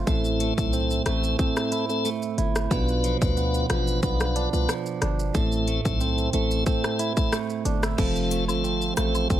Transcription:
Already playing: A3 C4 F4
0.07 A1 A2 A3 C4 E4 A4, kick, shaker
0.25 shaker
0.40 A3, closed hi-hat, shaker
0.57 B1 A3 C4 E4 A4, kick, shaker
0.73 C4, shaker
0.91 shaker
1.06 A1 A3 C4 E4 A4, cross-stick, closed hi-hat, shaker
1.24 shaker
1.39 A3 C4 E4 A4, kick, shaker
1.56 cross-stick, shaker
1.72 E4, closed hi-hat, shaker
1.89 A3 C4 E4 A4, shaker
2.05 A3, shaker
2.22 shaker
2.38 G1 E4, closed hi-hat, shaker
2.56 cross-stick, shaker
2.71 B1 B2 B3 D4 F4 B4, kick, shaker
2.88 shaker
3.04 F3, closed hi-hat, shaker
3.21 D2 B3 D4 F4 B4, kick, shaker
3.37 B3, shaker
3.54 shaker
3.70 A1 F3 B3 D4 F4 B4, cross-stick, closed hi-hat, shaker
3.87 shaker
4.03 B1 B3 D4 F4 B4, kick, shaker
4.20 cross-stick, shaker
4.36 D4, closed hi-hat, shaker
4.53 C2 B3 D4 F4 B4, shaker
4.69 F3, cross-stick, shaker
4.86 shaker
5.02 G1 D4, cross-stick, closed hi-hat, shaker
5.19 shaker
5.35 A1 A2 A3 C4 E4 A4, kick, shaker
5.52 shaker
5.68 A3, closed hi-hat, shaker
5.85 B1 A3 C4 E4 A4, kick, shaker
6.00 C4, shaker
6.18 shaker
6.33 A1 A3 C4 E4 A4, closed hi-hat, shaker
6.51 shaker
6.66 A3 C4 E4 A4, kick, shaker
6.84 cross-stick, shaker
6.99 E4, closed hi-hat, shaker
7.17 A3 C4 E4 A4, kick, shaker
7.32 A3, cross-stick, shaker
7.50 shaker
7.65 G1 D4, closed hi-hat, shaker
7.83 E4, cross-stick, shaker
7.98 F1 F3 A3 C4 F4 A4, kick, crash, shaker
8.16 shaker
8.31 A3, closed hi-hat, cabasa, shaker
8.48 G1 A3 C4 F4 A4, high woodblock, shaker
8.64 C4, shaker
8.82 shaker
8.97 A1 A3 C4 F4 A4, cross-stick, closed hi-hat, cabasa, shaker
9.15 high woodblock, shaker
9.30 G1 A3 C4 F4 A4, kick, shaker

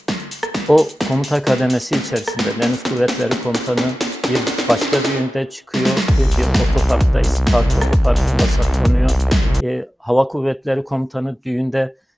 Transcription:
0.08 kick, snare, closed hi-hat, shaker
0.20 closed hi-hat
0.31 open hi-hat, shaker
0.43 cross-stick, closed hi-hat, shaker
0.54 kick, snare, closed hi-hat, shaker
0.66 closed hi-hat
0.78 open hi-hat, shaker
0.89 closed hi-hat, shaker
1.01 kick, snare, closed hi-hat, shaker
1.12 closed hi-hat
1.24 open hi-hat, shaker
1.35 closed hi-hat, shaker
1.47 kick, snare, closed hi-hat, shaker
1.58 closed hi-hat
1.70 open hi-hat, shaker
1.81 closed hi-hat, shaker
1.93 kick, snare, closed hi-hat, shaker
2.04 closed hi-hat
2.16 open hi-hat, shaker
2.27 cross-stick, closed hi-hat, shaker
2.39 kick, snare, closed hi-hat, shaker
2.51 closed hi-hat
2.62 snare, open hi-hat, shaker
2.74 closed hi-hat, shaker
2.85 kick, snare, closed hi-hat, shaker
2.97 closed hi-hat
3.08 snare, open hi-hat, shaker
3.20 closed hi-hat, shaker
3.31 kick, snare, closed hi-hat, shaker
3.43 closed hi-hat
3.54 snare, open hi-hat, shaker
3.66 closed hi-hat, shaker
3.77 kick, snare, closed hi-hat, shaker
3.89 closed hi-hat
4.01 snare, open hi-hat, shaker
4.12 closed hi-hat, shaker
4.24 kick, snare, closed hi-hat, shaker
4.35 snare, closed hi-hat
4.47 snare, open hi-hat, shaker
4.58 snare, closed hi-hat, shaker
4.70 kick, snare, closed hi-hat, shaker
4.81 snare, closed hi-hat
4.93 snare, open hi-hat, shaker
5.05 snare, closed hi-hat, shaker
5.74 snare
5.85 snare
5.97 snare
6.08 C2, kick, closed hi-hat, crash, shaker
6.20 closed hi-hat
6.31 open hi-hat, shaker
6.43 closed hi-hat, shaker
6.54 kick, snare, closed hi-hat, shaker
6.66 closed hi-hat
6.78 open hi-hat, shaker
6.89 closed hi-hat, shaker
7.01 kick, closed hi-hat, shaker
7.24 open hi-hat, shaker
7.35 closed hi-hat, shaker
7.47 kick, snare, closed hi-hat, shaker
7.58 closed hi-hat
7.70 open hi-hat, shaker
7.81 cross-stick, closed hi-hat, shaker
7.93 kick, closed hi-hat, shaker
8.04 closed hi-hat
8.16 open hi-hat, shaker
8.28 closed hi-hat, shaker
8.39 kick, snare, closed hi-hat, shaker
8.51 closed hi-hat
8.62 open hi-hat, shaker
8.74 closed hi-hat, shaker
8.85 kick, closed hi-hat, shaker
9.08 open hi-hat, shaker
9.20 closed hi-hat, shaker
9.31 kick, snare, closed hi-hat, shaker
9.43 closed hi-hat
9.54 open hi-hat, shaker

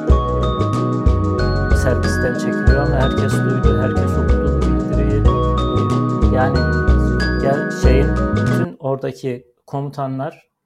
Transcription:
Already playing: D#3 A#3 F#4 G#4 A#4 C#5 D#5
0.07 B1 B2 F#3 G#3 B3 F#4 G#4 B4 C#5 D#5, kick, closed hi-hat, shaker
0.12 D#4 C#6
0.28 shaker
0.41 G#3 D#4 D#5 D#6, clap, closed hi-hat, shaker
0.45 F#3
0.59 G#2, cross-stick, shaker
0.73 B2 F#3 G#3 D#4, cross-stick, clap, closed hi-hat, shaker
0.93 shaker
1.06 F#2 F#3 G#3 D#4 B4, kick, cross-stick, closed hi-hat, shaker
1.24 shaker
1.38 F#1 B2 F#3 G#3 F#4 G#4 C#5 D#5 F#6, closed hi-hat, shaker
1.42 D#4
1.56 shaker
1.70 F1 F#3 G#3 D#4 C#5, kick, cross-stick, closed hi-hat, shaker
1.89 shaker
2.03 B2 F#3 G#3 D#4 G#6, cross-stick, clap, closed hi-hat, shaker
2.21 shaker
2.34 F#3 G#3 D#4 D#5, closed hi-hat, shaker
2.52 shaker
2.65 B1 B2 F#3 G#3 D#4 F#4 G#4 B4 C#5 D#5, kick, closed hi-hat, shaker
2.70 F#6
2.85 shaker
2.99 F#3 G#3 D#4 C#5 D#6, clap, closed hi-hat, shaker
3.17 G#2, cross-stick, shaker
3.32 B2 F#3 G#3 D#4, cross-stick, clap, closed hi-hat, shaker
3.49 shaker
3.63 G#2 G#3 D#4 A#4 D#6, kick, cross-stick, closed hi-hat, shaker
3.68 F#3
3.82 shaker
3.95 F#2 B2 F#3 G#3 F#4 G#4 C#5 D#5, closed hi-hat, shaker
4.00 D#4
4.14 D#2, shaker
4.28 G#3 D#4 B4, kick, cross-stick, closed hi-hat, shaker
4.32 F#3
4.46 C#2, shaker
4.61 B1 B2 F#3 G#3 D#4, cross-stick, clap, closed hi-hat, shaker
4.80 shaker
4.93 A#1 G#3 D#4 D#5, closed hi-hat, shaker
4.97 F#3
5.10 G#1, shaker
5.25 B1 B2 F#3 G#3 B3 D#4 F#4 B4 C#5 A#5 C#6, kick, closed hi-hat, shaker
5.34 D#5
5.43 shaker
5.57 G#3 D#4 C#5 D#6, clap, closed hi-hat, shaker
5.62 F#3
5.75 G#2, cross-stick, shaker
5.90 B2 F#3 G#3 D#4, cross-stick, clap, closed hi-hat, shaker
6.09 shaker
6.21 G#2 G#3 D#4 B4, kick, cross-stick, closed hi-hat, shaker
6.26 F#3
6.40 shaker
6.54 D#2 B2 F#3 G#3 F#4 A#4 B4 D#5 F#6, closed hi-hat, shaker
6.58 D#4
6.73 shaker
6.87 B1 F#3 G#3 D#4 C#5, kick, cross-stick, closed hi-hat, shaker
7.07 shaker
7.19 B2 F#3 G#3 D#4 G#6, cross-stick, clap, closed hi-hat, shaker
7.40 shaker
7.51 F#3 G#3 D#4 D#5, closed hi-hat, shaker
7.70 shaker
7.82 B1 B2 F#3 G#3 D#4 F#4 B4 D#5 A#5 F#6, kick, closed hi-hat, shaker
8.02 shaker
8.16 F#3 G#3 D#4 C#5 D#6, clap, closed hi-hat, shaker
8.33 G#2, cross-stick, shaker
8.47 B2 F#3 G#3 D#4, clap, closed hi-hat, shaker
8.51 cross-stick

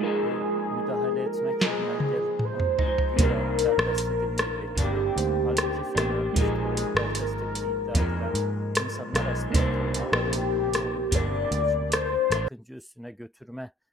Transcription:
Already playing: G#4
0.00 A#2 F3 G#3 D#4 F4 A#4
0.04 G#3 D#4
1.26 A#4
1.60 A#2 F3 G#3 D#4, snare
1.65 G#4
2.00 high tom
2.39 mid tom
2.45 C5
2.60 mid tom
2.79 F3 G#3 D#4, floor tom
2.98 floor tom
3.16 C2 C3 D#3 A#3 D4 D#4, kick, closed hi-hat
3.20 A#3 D4 A#4 C5
3.59 closed hi-hat
3.78 A#1, cross-stick
3.98 closed hi-hat
4.38 cross-stick, closed hi-hat
4.75 G1 C3 A#3 D4, kick, closed hi-hat
4.83 G4
5.16 D2 A#3 D4 D#4 C5, closed hi-hat
5.57 cross-stick, closed hi-hat
5.62 G4
5.95 A1 D#3 A#3 D4, cross-stick, closed hi-hat
6.33 A#1 A#2 G#3 D#4 F4, kick, closed hi-hat
6.37 F3 G#3 D#4 G#4 A#4
6.77 closed hi-hat
6.95 G#1, cross-stick
7.15 closed hi-hat
7.21 A#4
7.55 closed hi-hat
7.94 F2 A#2 F3 G#3 D#4, kick, closed hi-hat
8.00 A#4
8.34 G#2, closed hi-hat
8.75 cross-stick, closed hi-hat
9.14 B1 G#3 D#4, cross-stick, closed hi-hat
9.18 F3
9.50 C2 C3 D#3 A#3 D4 D#4, kick, closed hi-hat
9.56 A#3 D4 C5
9.94 G4, closed hi-hat
10.12 A#1, cross-stick
10.33 closed hi-hat
10.73 cross-stick, closed hi-hat
11.11 G1 C3 A#3 D4 D5, kick, closed hi-hat
11.51 D2, closed hi-hat
11.92 C5, cross-stick, closed hi-hat
12.30 A1 D#3 A#3 D4, cross-stick, closed hi-hat

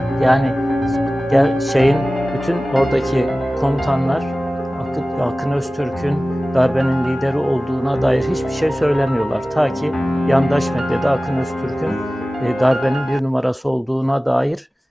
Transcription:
Already playing: A#1 C#5 G5
0.09 C#4 G4
0.20 C#5 G5
0.33 C#4 G5
0.45 C#5 G5
0.57 G4
0.69 C#4 C#5 G5
0.82 A#1 G5
0.94 C#5 G5
1.06 C#4 G4
1.19 C#5 G5
1.31 C#4 G5
1.43 C#5 G5
1.56 G4
1.68 C#4 C#5 G5
1.79 B1 F5
1.93 D5 F5
2.04 D4 G#4
2.16 D5 F5
2.28 D4 F5
2.40 D5 F5
2.52 G#4
2.64 D4 D5 F5
2.76 C2 F5
2.89 C5 F5
3.02 C4 G#4
3.15 C5 F5
3.28 C2 E5
3.41 C5 E5
3.53 C4 A#4
3.65 C5 E5
3.78 F2 F5
3.92 C5 F5
4.05 C4 G#4
4.20 C5 F5
4.33 C4 F5
4.46 C5 F5
4.59 G#4
4.72 C4 C5 F5
4.86 C3 F5
5.00 C5 F5
5.13 C4 G#4
5.26 C5 F5
5.39 C4 F5
5.51 C5 F5
5.65 G#4
5.79 C4 C5 F5
5.93 F2
6.05 C3
6.18 C4
6.30 G#4
6.43 F5
6.55 C5
6.67 G#5
6.80 F6
6.92 G#5
7.04 F6
7.17 G#5
7.31 F5
7.44 G#4
7.56 C4
7.68 C3
7.81 C4
7.94 C2
8.07 G2
8.20 C4
8.32 A#4
8.44 E5
8.57 C5
8.69 A#5
8.82 E6
8.94 A#5
9.07 E6
9.20 A#5
9.31 E5
9.44 A#4
9.56 C4
9.68 G2
9.81 C4
9.93 F2
10.04 C3
10.16 C4
10.29 G#4
10.42 F5
10.53 C5
10.66 G#5
10.78 F6
10.90 G#5
11.02 F6
11.14 G#5
11.26 F5
11.37 G#4
11.50 C4
11.62 C3
11.74 C4
11.86 G#2
11.98 G#3
12.10 C4
12.21 G#4
12.34 F5
12.46 C5
12.58 G#5
12.71 F6
12.82 G#5
12.94 F6
13.08 G#5

